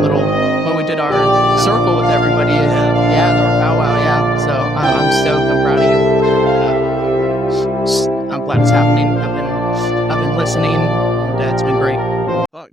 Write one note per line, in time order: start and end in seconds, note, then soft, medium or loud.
0.00 0.83 G#1 loud
0.00 1.10 D#3 medium
0.00 1.06 C4 medium
0.00 0.15 D4 medium
0.00 0.13 G#4 loud
0.18 0.64 C4 medium
0.18 1.06 D#5 loud
0.64 1.07 D#4 medium
1.10 4.78 A#1 loud
1.10 4.82 D3 medium
1.10 5.71 D4 medium
1.10 1.53 G4 loud
1.10 1.99 D5 loud
1.57 2.77 F4 medium
2.02 2.45 F5 loud
2.48 2.59 F5 loud
2.72 2.93 D5 loud
2.94 3.82 D4 medium
2.94 3.82 F5 loud
3.85 4.79 F4 medium
3.85 4.30 D5 loud
4.34 4.45 D5 loud
4.58 4.69 D5 loud
4.82 8.22 C2 medium
4.82 8.55 G3 medium
4.82 5.72 E4 loud
4.82 5.72 G5 loud
5.75 8.54 C4 medium
5.75 6.68 A4 loud
5.75 6.18 E5 loud
6.21 6.43 C5 loud
6.45 6.66 F5 loud
6.67 7.15 G4 medium
6.67 7.61 E5 loud
7.15 7.58 F4 medium
7.62 8.50 E4 medium
8.54 12.23 A#1 medium
8.54 9.89 A#2 loud
8.54 12.46 F3 medium
8.54 12.10 D4 medium
8.54 9.43 D4 medium
8.54 9.12 F5 loud
9.15 9.44 C5 medium
9.46 10.36 F4 medium
9.46 9.76 D5 medium
9.77 10.06 D5 loud
10.08 10.37 D5 loud
10.38 10.83 G4 medium
10.38 11.28 D5 loud
10.87 11.19 F4 medium
11.32 12.23 G4 medium
11.32 11.64 A#4 medium
11.64 11.78 D5 loud
11.96 12.25 A#4 medium
12.27 12.46 A1 medium
12.27 12.46 C4 medium
12.27 12.46 F4 medium
12.27 12.46 C5 loud